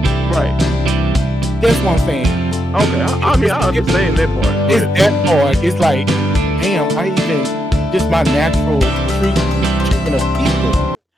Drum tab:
HH |xxxxxxxx|xxxxxxxx|xxxxxxxx|xxxxxxxx|
SD |--o---o-|--o---o-|--o---o-|--o---o-|
BD |o---o--o|o---o--o|o---o--o|----o--o|

HH |xxxxxxxx|
SD |--o---o-|
BD |o---o--o|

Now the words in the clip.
Right. That's what I'm saying. Okay. I, I mean, I understand that part, but it's that part. It's like, damn, I even just my natural treat treatment of people.